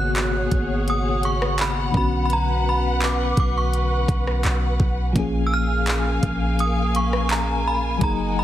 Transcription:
Already playing: G#1 B2 C#3 A#3 B3 F#4 G#4 C#5 F#5 F#6
0.16 clap, closed hi-hat
0.52 G#1, kick, closed hi-hat
0.88 D#6, closed hi-hat
1.23 C#6, closed hi-hat
1.42 cross-stick
1.58 B5, clap, closed hi-hat
1.91 B1 D3 B3 B4, kick
1.96 C#4 F#4 B5
2.25 B5
2.30 A#5, closed hi-hat
2.69 B5
3.01 D6, clap, closed hi-hat
3.37 B1 D6, kick, closed hi-hat
3.58 C#6
3.73 closed hi-hat
4.08 B1, kick, closed hi-hat
4.27 cross-stick
4.44 B1, clap, closed hi-hat
4.80 B1, kick
5.13 A#1 F3 A#3 F5 G#5, kick, closed hi-hat
5.17 C#4 G#4
5.47 E6
5.54 F6
5.87 clap, closed hi-hat
6.23 A#1, kick, closed hi-hat
6.59 D#6, closed hi-hat
6.95 C#6, closed hi-hat
7.13 cross-stick
7.30 A#5, clap, closed hi-hat
7.67 B5
7.98 F#1 F#3 A#3 D#5 F#5, kick, closed hi-hat
8.03 D#4 G#4 A#5
8.39 B5

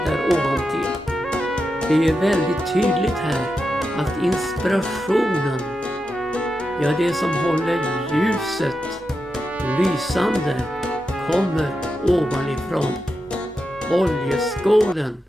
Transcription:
0.06 G#2 F4 C#5, cajon bass
0.31 G#3 C#4 F4 C#5, cajon slap
0.45 cajon slap
0.57 G#2 G#4, cajon bass, cajon slap
0.69 cajon slap
0.83 G#3 C#4 F4, cajon slap
0.95 cajon slap
1.07 F#2 C#4 A#4, cajon bass
1.24 C#5
1.32 A#3 C#4 F#4, cajon slap
1.40 B4
1.57 C#3 A#4, cajon bass, cajon slap
1.81 A#3 C#4 F#4, cajon slap
2.08 B2 D4 F#4, cajon bass
2.33 B3 D4 F#4, cajon slap
2.57 F#2 F#4, cajon bass, cajon slap
2.82 B3 D4 F#4, cajon slap
3.07 C#3 F4, cajon bass
3.13 G#4
3.30 G#3 C#4 B4, cajon slap
3.35 F4
3.57 G#2 C#4 C#5, cajon bass
3.82 G#3 C#4 F4 G#4, cajon slap
4.05 B3 F#4, cajon bass
4.10 F#2
4.32 A3 C#4 F#4, cajon slap
4.45 cajon slap
4.56 C#3 A3 B4, cajon bass, cajon slap
4.70 cajon slap
4.82 A3 C#4 F#4 B4, cajon slap
4.95 cajon slap
5.02 C4
5.09 F#2 C#4 A4
5.34 A3 C#4 F#4
5.52 A4
5.59 C#3 G#4
5.82 A3 C#4 F#4
6.04 B2 A#3
6.10 B3 F#4
6.33 B3 D4 F#4 A4
6.60 F#2 B4
6.83 B3 D4 F#4
7.02 C4
7.08 F#2 C#4 C#5
7.33 A3 C#4 F#4
7.58 C#3 C#4 A4
7.83 A3 C#4 F#4
8.07 A2 E4
8.11 A4
8.32 A3 C#4 E4
8.37 G4
8.59 E2 B4
8.83 A3 C#4 E4
9.01 B4
9.09 D3 D4, cajon bass
9.13 A4
9.34 A3 D4 F#4, cajon slap
9.60 A2 C#5, cajon bass
9.84 A3 D4 F#4, cajon slap
10.09 D3 B3, cajon bass
10.14 B4
10.34 B3 D4 F#4, cajon slap
10.38 F#4
10.53 B4
10.59 D3, cajon bass, cajon slap
10.63 A4
10.83 B3 D4 F#4, cajon slap
11.08 C#3 C#4 G#4, cajon bass
11.32 G#3 C#4 F4, cajon slap
11.51 F#4
11.58 G#2 F4, cajon bass
11.82 G#3 C#4 F4, cajon slap
11.97 G#4
12.07 F#2 A3 F#4, cajon bass
12.31 A3 C#4 F#4, cajon slap
12.57 C#3, cajon bass, cajon slap
12.81 A3 C#4 F#4, cajon slap
12.96 cajon slap
13.08 F#2, cajon bass
13.31 A#3 C#4 F#4, cajon slap
13.57 C#3 C#5, cajon bass
13.81 A#3 C#4 F#4, cajon slap
14.02 B4
14.07 B2, cajon bass
14.27 A#4
14.31 B3 D#4 F#4, cajon slap
14.51 G#4
14.56 F#2, cajon bass
14.78 B3 F#4, cajon slap
14.82 D#4 F#4

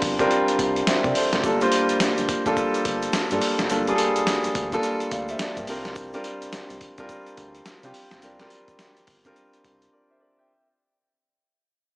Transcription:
Already playing: G3 C4 D4 F4 A#4
0.02 G1, kick, open hi-hat, tambourine
0.19 G3 C4 D4 F4 A#4, kick, closed hi-hat
0.31 closed hi-hat
0.48 closed hi-hat
0.59 C2, kick, closed hi-hat, tambourine
0.76 closed hi-hat
0.87 C5 E5, snare, closed hi-hat, tambourine
1.04 C3 A#4 D5, kick, closed hi-hat
1.15 A4 C5, open hi-hat, tambourine
1.33 F1 G4 A#4, snare, closed hi-hat
1.44 G1 G3 A#3 D4 F4 A4, kick, closed hi-hat, tambourine, shaker
1.61 G3 A#3 D4 F4 C5, closed hi-hat, shaker
1.72 closed hi-hat, tambourine, shaker
1.89 G1, closed hi-hat, shaker
2.00 G1, snare, closed hi-hat, tambourine, shaker
2.17 G1, closed hi-hat, shaker
2.29 kick, closed hi-hat, tambourine
2.46 A#1 G3 A#3 D4 F4 A4, kick, closed hi-hat, shaker
2.57 kick, closed hi-hat, shaker
2.74 closed hi-hat, shaker
2.85 G1, kick, closed hi-hat, tambourine
3.02 closed hi-hat, shaker
3.13 snare, closed hi-hat, tambourine, shaker
3.30 G2 G3 A#3 D4 F4 A4, closed hi-hat, shaker
3.41 open hi-hat, tambourine, shaker
3.59 F1, snare, closed hi-hat, shaker
3.70 G1 G3 A#3 D4 F4 A4, closed hi-hat, tambourine, shaker
3.87 G3 A#3 D4 F4 G#4, closed hi-hat, shaker
3.95 A4, closed hi-hat, tambourine, shaker
4.16 D2, closed hi-hat, shaker
4.27 snare, closed hi-hat, tambourine, shaker
4.44 D2, closed hi-hat, shaker
4.55 D2, kick, closed hi-hat, tambourine
4.72 G3 A#3 D4 F4 A4, kick, closed hi-hat, shaker
4.83 closed hi-hat, shaker
5.00 closed hi-hat, shaker
5.11 D2 D5 F5, kick, closed hi-hat, tambourine
5.28 C5 E5, closed hi-hat, shaker
5.39 A#4 D5, snare, closed hi-hat, tambourine, shaker
5.56 G2 G4 A#4, kick, closed hi-hat, shaker
5.67 C2 G3 C4 D4 F4 A#4, open hi-hat, tambourine, shaker
5.85 snare, closed hi-hat, shaker
5.95 kick, closed hi-hat, tambourine, shaker
6.13 G3 C4 D4 F4 A#4, closed hi-hat, shaker
6.24 closed hi-hat, tambourine, shaker
6.42 C2, closed hi-hat, shaker
6.52 C2, snare, closed hi-hat, tambourine, shaker
6.69 C2, closed hi-hat, shaker
6.81 kick, closed hi-hat, tambourine
6.97 C2 G3 C4 D4 F4 A#4, kick, closed hi-hat, shaker
7.09 kick, closed hi-hat, shaker
7.26 closed hi-hat, shaker
7.37 D2, kick, closed hi-hat, tambourine
7.55 closed hi-hat, shaker
7.65 snare, closed hi-hat, tambourine, shaker
7.83 C3 G3 C4 D4 F4 G4, closed hi-hat, shaker
7.94 open hi-hat, tambourine, shaker
8.11 A#1, snare, closed hi-hat, shaker
8.22 C2 G3 C4 D4 F4 A#4, closed hi-hat, tambourine, shaker
8.39 G3 C4 D4 F4 A#4, snare, closed hi-hat, shaker
8.50 closed hi-hat, tambourine, shaker
8.68 G1, kick, closed hi-hat, shaker
8.79 snare, closed hi-hat, tambourine, shaker
8.97 G1, closed hi-hat, shaker
9.07 G1, kick, open hi-hat, tambourine, shaker
9.24 G3 C4 D4 F4 A#4, kick, closed hi-hat, shaker
9.36 closed hi-hat, shaker
9.53 closed hi-hat, shaker
9.64 C2, kick, closed hi-hat, tambourine, shaker
9.82 closed hi-hat, shaker
9.93 A#4 D5
10.10 C5 E5
10.21 A#4 D5
10.39 E5 G5

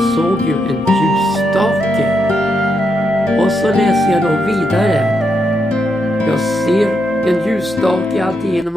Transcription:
Already playing: D2 A#2 A#3 C4 F4 D6
0.39 C4
0.86 G2 D3 G3 A#3 A#5
1.35 D5
1.80 A#3 E5
2.29 G4 F5
2.79 E5
3.27 A#3 D5
3.73 A#3 D4 G4 G5
4.21 D4 F5
4.70 A2 E3 C4 E5
5.21 D5
5.71 C4 C5
6.20 E4
7.23 C4
7.77 A3 C4 E4
8.30 A3

